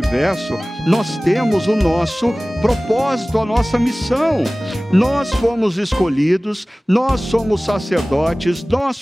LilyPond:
<<
  \new Staff \with { instrumentName = "Soprano saxophone" } { \time 6/8 \key dis \phrygian \tempo 4. = 68 dis''4 gis''4 g''16 eis''16 dis''8~ | dis''8 bis'16 cis''16 dis''8 eis''4 r8 | ais'4 cis''8 dis''8 ais'8 dis''8 | c''8 r8 c''8 r4. |
\key f \dorian r2. | }
  \new Staff \with { instrumentName = "Tine electric piano" } { \time 6/8 \key dis \phrygian << { r2. | r2. | r2. | <bes c' e'>8 r8 <bes c' e'>8 r4. |
\key f \dorian r4. d''4. | } \\ { r8 <eis ais cis' dis' gis'>8. r8 <eis ais cis' dis' gis'>16 r16 <eis ais cis' dis' g'>8.~ | <eis ais cis' dis' g'>16 r8 <eis ais cis' dis' gis'>8. r16 <eis ais cis' dis' g'>8. r16 <eis ais cis' dis' gis'>16 | r8 <fis ais cis' dis' gis'>8. r8 <fis ais cis' dis' ais'>16 r16 <fis ais cis' dis' fis'>8. | r2. |
<f aes bes ees' g'>8. r16 <f aes bes ees' g'>8. r16 <f aes bes ees' g'>8. r16 | } >> }
  \new Staff \with { instrumentName = "Slap bass" } { \clef bass \time 6/8 \key dis \phrygian dis,8 r16 gis,16 r16 dis8. dis8 gis,16 r16 | dis,8 r16 g,8 dis,8 r16 bis,8 dis,16 r16 | gis,,8 r16 cis,16 r16 gis,8. gis,8 cis,16 r16 | c,16 r8. c,16 r4. r16 |
\key f \dorian f,,8. ees,8 r16 d,8 f,,16 r8 f,16 | }
  \new DrumStaff \with { instrumentName = "Drums" } \drummode { \time 6/8 <hh bd>8 hh8 hh8 <hh sn>8 hh8 hh8 | <hh bd>8 hh8 hh8 <hh bd sn>8 hh8 hh8 | <hh bd>8 hh8 hh8 <hh sn>8 hh8 hh8 | <bd sn>4 <bd sn>8 r4. |
<hh bd>8 hh8 hh8 <hh sn>8 hh8 hh8 | }
>>